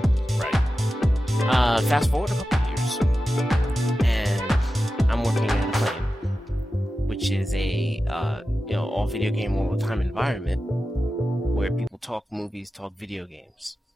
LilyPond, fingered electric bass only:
\new Staff \with { instrumentName = "Fingered electric bass" } { \clef bass \time 4/4 \key a \minor \tempo 4 = 121 a,,8 a,8 a,,8 a,8 a,,8 a,8 a,,8 a,8 | b,,8 b,8 b,,8 b,8 b,,8 b,8 b,,8 b,8 | a,,8 a,8 a,,8 a,8 a,,8 a,8 a,,8 a,8 | g,,8 g,8 g,,8 g,8 g,,8 g,8 g,,8 a,8 |
a,,8 a,8 a,,8 a,8 a,,8 a,8 a,,8 a,8 | b,,8 b,8 b,,8 b,8 b,,8 b,8 b,,8 b,8 | }